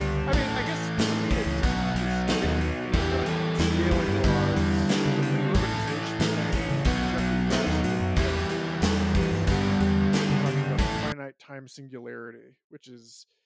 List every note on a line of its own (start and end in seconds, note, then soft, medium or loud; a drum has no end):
0.00 0.22 C#2 medium
0.00 0.31 G2 medium
0.00 0.33 G2 medium
0.00 0.31 D3 medium
0.00 0.31 G3 medium
0.00 0.32 G3 soft
0.00 0.32 B3 medium
0.00 0.32 B3 soft
0.00 0.32 D4 medium
0.00 0.33 D4 medium
0.00 0.32 D4 soft
0.00 0.32 G4 medium
0.00 0.32 G4 soft
0.00 open hi-hat soft
0.32 0.59 A1 medium
0.32 0.65 A2 medium
0.32 0.65 E3 medium
0.32 0.65 A3 medium
0.32 0.64 C#4 medium
0.32 0.63 A4 medium
0.32 kick loud
0.32 open hi-hat medium
0.64 1.63 E3 medium
0.64 0.98 A3 soft
0.64 0.98 C#4 soft
0.64 0.97 A4 soft
0.64 open hi-hat soft
0.98 1.23 A2 medium
0.98 1.30 E3 medium
0.98 1.31 A3 medium
0.98 1.30 C#4 medium
0.98 1.28 A4 medium
0.98 snare loud
0.98 open hi-hat medium
1.30 1.63 A3 soft
1.30 1.63 C#4 soft
1.30 1.63 A4 medium
1.30 kick medium
1.30 open hi-hat medium
1.46 1.59 C#2 medium
1.63 1.88 B1 medium
1.63 1.96 B2 medium
1.63 1.96 F#3 medium
1.63 1.96 B3 medium
1.63 1.96 D#4 medium
1.63 1.94 F#4 medium
1.63 kick medium
1.63 open hi-hat medium
1.94 2.33 B1 medium
1.94 2.59 F#3 medium
1.94 2.28 B3 soft
1.94 2.28 D#4 soft
1.94 2.28 F#4 medium
1.94 open hi-hat soft
2.28 2.61 F#3 medium
2.28 2.61 B3 medium
2.28 2.62 D#4 medium
2.28 2.61 F#4 medium
2.28 snare loud
2.28 open hi-hat medium
2.44 2.69 D#2 medium
2.60 2.93 F#3 medium
2.60 2.94 B3 soft
2.60 2.94 D#4 soft
2.60 2.94 F#4 soft
2.60 open hi-hat soft
2.93 3.19 E2 medium
2.93 3.26 E2 medium
2.93 3.26 B2 medium
2.93 3.27 E3 medium
2.93 3.27 G3 medium
2.93 3.26 E4 medium
2.93 3.25 G4 medium
2.93 3.26 B4 medium
2.93 kick loud
2.93 open hi-hat medium
3.26 3.57 E3 soft
3.26 3.58 G3 soft
3.26 3.59 E4 medium
3.26 3.59 G4 medium
3.26 3.58 A4 medium
3.26 open hi-hat soft
3.58 3.97 E2 medium
3.58 3.91 E3 medium
3.58 3.91 G3 medium
3.58 3.90 E4 medium
3.58 3.90 G4 medium
3.58 snare loud
3.58 open hi-hat medium
3.91 4.24 E3 soft
3.91 4.23 G3 medium
3.91 4.24 B3 medium
3.91 4.24 E4 soft
3.91 4.24 G4 medium
3.91 kick medium
3.91 open hi-hat soft
4.08 4.20 G2 medium
4.23 4.56 G2 medium
4.23 4.49 G2 loud
4.23 4.57 D3 medium
4.23 4.56 G3 medium
4.23 4.56 B3 medium
4.23 4.55 D4 medium
4.23 4.54 G4 medium
4.23 kick loud
4.23 open hi-hat medium
4.55 4.82 E2 medium
4.55 4.87 G3 soft
4.55 4.88 B3 soft
4.55 4.89 D4 medium
4.55 4.89 G4 soft
4.55 open hi-hat soft
4.89 5.22 G3 medium
4.89 5.22 B3 medium
4.89 5.23 D4 medium
4.89 5.20 G4 medium
4.89 snare loud
4.89 open hi-hat medium
5.05 5.44 C#3 medium
5.21 5.54 G3 soft
5.21 5.54 B3 soft
5.21 5.54 G4 medium
5.21 open hi-hat soft
5.54 5.87 A2 medium
5.54 5.80 A2 medium
5.54 5.87 E3 medium
5.54 5.88 A3 medium
5.54 5.86 C#4 medium
5.54 5.85 A4 medium
5.54 kick loud
5.54 open hi-hat medium
5.86 6.86 E3 medium
5.86 6.19 A3 soft
5.86 6.20 C#4 soft
5.86 6.20 A4 soft
5.86 open hi-hat soft
6.05 snare soft
6.19 6.45 A2 medium
6.19 6.53 E3 medium
6.19 6.53 A3 medium
6.19 6.52 C#4 medium
6.19 6.51 A4 medium
6.19 snare loud
6.19 open hi-hat medium
6.52 6.86 A3 soft
6.52 6.85 C#4 soft
6.52 6.85 A4 medium
6.52 kick medium
6.52 open hi-hat soft
6.69 6.82 C#3 medium
6.85 7.11 B1 loud
6.85 7.18 B2 medium
6.85 7.18 F#3 medium
6.85 7.19 B3 medium
6.85 7.18 D#4 medium
6.85 7.17 F#4 medium
6.85 kick medium
6.85 open hi-hat medium
7.17 7.56 B1 medium
7.17 7.83 F#3 medium
7.17 7.50 B3 soft
7.17 7.50 D#4 medium
7.17 7.51 F#4 soft
7.17 open hi-hat soft
7.50 7.83 F#3 medium
7.50 7.84 B3 medium
7.50 7.83 D#4 medium
7.50 7.82 F#4 medium
7.50 snare loud
7.50 open hi-hat medium
7.67 7.80 D#2 medium
7.84 7.98 A2 medium
7.84 8.17 F#3 medium
7.84 8.17 B3 soft
7.84 8.17 D#4 soft
7.84 8.16 F#4 soft
7.84 open hi-hat soft
8.00 8.15 F#2 medium
8.16 8.42 E2 loud
8.16 8.49 E2 medium
8.16 8.50 B2 medium
8.16 8.50 E3 medium
8.16 8.50 G3 medium
8.16 8.50 E4 medium
8.16 8.49 G4 medium
8.16 kick medium
8.16 open hi-hat medium
8.49 8.81 E3 soft
8.49 8.81 G3 soft
8.49 8.82 E4 soft
8.49 8.83 G4 medium
8.49 open hi-hat soft
8.82 9.20 E2 medium
8.82 9.15 E3 medium
8.82 9.15 G3 medium
8.82 9.15 E4 medium
8.82 9.14 G4 medium
8.82 snare loud
8.82 open hi-hat medium
9.15 9.49 E3 soft
9.15 9.48 G3 soft
9.15 9.48 B3 medium
9.15 9.48 E4 medium
9.15 9.48 G4 medium
9.15 kick medium
9.15 open hi-hat soft
9.31 9.44 G2 medium
9.47 9.73 G2 loud
9.47 9.81 G2 medium
9.47 9.81 D3 medium
9.47 9.81 G3 medium
9.47 9.81 B3 medium
9.47 9.80 D4 medium
9.47 9.79 G4 medium
9.47 kick medium
9.47 open hi-hat medium
9.80 10.06 E2 medium
9.80 10.12 G3 soft
9.80 10.13 B3 soft
9.80 10.14 D4 soft
9.80 10.13 G4 medium
9.80 open hi-hat soft
10.13 10.46 G3 medium
10.13 10.46 B3 medium
10.13 10.47 D4 medium
10.13 10.45 G4 medium
10.13 snare loud
10.13 open hi-hat medium
10.29 10.68 C#3 medium
10.46 10.79 G3 soft
10.46 10.80 B3 soft
10.46 10.79 G4 medium
10.46 open hi-hat soft
10.78 11.04 A2 medium
10.78 11.12 A2 medium
10.78 11.12 E3 medium
10.78 11.12 A3 medium
10.78 11.11 C#4 medium
10.78 11.11 A4 medium
10.78 kick medium
10.78 open hi-hat medium